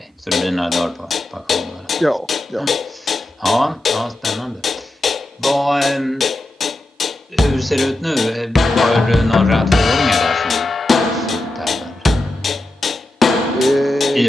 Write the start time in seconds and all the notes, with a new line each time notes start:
0.31 closed hi-hat
0.71 closed hi-hat
1.10 closed hi-hat
1.49 closed hi-hat
1.89 closed hi-hat
2.29 closed hi-hat
2.67 closed hi-hat
3.07 closed hi-hat
3.45 closed hi-hat
3.85 closed hi-hat
4.24 closed hi-hat
4.64 closed hi-hat
5.03 closed hi-hat
5.43 closed hi-hat
5.81 closed hi-hat
6.20 closed hi-hat
6.60 closed hi-hat
7.00 closed hi-hat
7.38 kick, closed hi-hat
7.77 closed hi-hat
8.16 closed hi-hat
8.55 kick, snare
8.76 snare
8.95 mid tom
9.14 kick
9.33 floor tom
9.52 floor tom
9.72 kick, crash
10.12 closed hi-hat
10.50 closed hi-hat
10.89 snare, closed hi-hat
11.28 closed hi-hat
11.67 closed hi-hat
12.05 kick, closed hi-hat
12.44 closed hi-hat
12.82 closed hi-hat
13.21 snare, closed hi-hat
13.61 closed hi-hat
14.00 closed hi-hat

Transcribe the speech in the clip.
okay. så det blir några dagar på, på auktion då i alla fall? Ja, ja. Ja, ja spännande. Vad, ehm, hur ser det ut nu? Har du några tvååringar där som, som tävlar? Eh, I